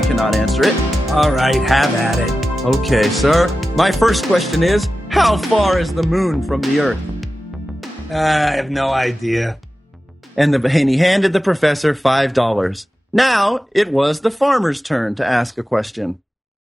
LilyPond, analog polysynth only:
\new Staff \with { instrumentName = "Analog polysynth" } { \time 4/4 \key d \minor \tempo 4 = 100 <g c' e' c''>2.~ <g c' e' c''>8 <g c' e' c''>8 | <g c' e' c''>2.~ <g c' e' c''>8 <g c' e' c''>8 | r1 | r1 |
r1 | r1 | }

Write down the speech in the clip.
cannot answer it. All right, have at it. Okay, sir. My first question is How far is the moon from the earth? Uh, I have no idea. And, the, and he handed the professor $5. Now it was the farmer's turn to ask a question.